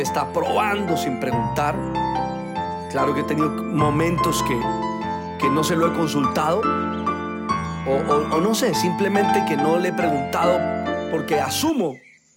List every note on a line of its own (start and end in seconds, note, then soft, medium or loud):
0.05 0.45 F2 medium
0.05 0.45 A5 medium
0.46 0.85 F3 soft
0.46 0.85 A3 soft
0.46 0.86 C4 soft
0.46 0.89 G5 medium
0.88 1.29 F3 soft
0.88 1.29 A3 soft
0.88 1.30 C4 soft
0.88 1.32 F5 medium
1.32 1.73 C2 medium
1.32 1.95 A#5 medium
1.74 2.12 E3 soft
1.74 2.13 G3 soft
1.74 2.13 C4 soft
1.95 2.16 A5 medium
2.15 2.53 E3 soft
2.15 2.53 G3 soft
2.15 2.53 C4 soft
2.15 2.56 G5 medium
2.56 2.96 F2 medium
2.56 2.97 A5 medium
2.98 3.37 F3 soft
2.98 3.37 A3 soft
2.98 3.37 E4 soft
2.98 3.40 C6 medium
3.40 3.77 F3 soft
3.40 3.77 A3 soft
3.40 3.77 E4 soft
3.40 3.80 D6 medium
3.79 4.18 C2 medium
3.79 4.16 C6 medium
4.18 4.58 F3 soft
4.18 4.58 A3 soft
4.18 4.58 E4 medium
4.18 4.40 C6 loud
4.39 4.61 B5 medium
4.61 4.99 F3 soft
4.61 4.99 A3 soft
4.61 5.00 E4 soft
4.61 4.82 A5 medium
4.82 5.02 B5 medium
5.01 5.42 F2 medium
5.01 5.43 A5 medium
5.42 5.80 F3 soft
5.42 5.80 A3 soft
5.42 5.80 D4 soft
5.42 5.83 C6 medium
5.83 6.20 F3 soft
5.83 6.21 A3 soft
5.83 6.21 D4 soft
5.83 6.22 D6 medium
6.24 6.64 F2 medium
6.24 6.65 D6 medium
6.63 7.03 F3 soft
6.63 7.03 A3 soft
6.63 7.04 D4 medium
6.63 7.07 E6 medium
7.06 7.46 F3 soft
7.06 7.47 A3 soft
7.06 7.46 D4 soft
7.06 7.50 D6 medium
7.49 7.90 E2 medium
7.49 8.12 C#6 loud
7.92 8.30 G3 soft
7.92 8.30 A3 soft
7.92 8.31 E4 soft
8.11 8.33 D6 medium
8.32 8.71 G3 soft
8.32 8.71 A3 soft
8.32 8.71 E4 soft
8.32 8.74 C#6 medium
8.73 9.15 A2 medium
8.73 9.15 A5 medium
9.15 9.55 G3 soft
9.15 9.55 A3 soft
9.15 9.56 E4 medium
9.15 9.23 G5 loud
9.23 9.30 A5 medium
9.29 9.57 G5 medium
9.59 9.98 G3 soft
9.59 9.98 A3 soft
9.59 9.99 E4 soft
9.59 10.01 G5 medium
10.01 10.42 F2 medium
10.01 10.43 F5 medium
10.42 10.82 F3 soft
10.42 10.82 A3 soft
10.42 10.83 D4 medium
10.42 10.86 E5 medium
10.86 11.29 F3 soft
10.86 11.29 A3 soft
10.86 11.29 D4 soft
10.86 11.32 D5 medium
11.32 11.70 G1 medium
11.32 11.70 G5 medium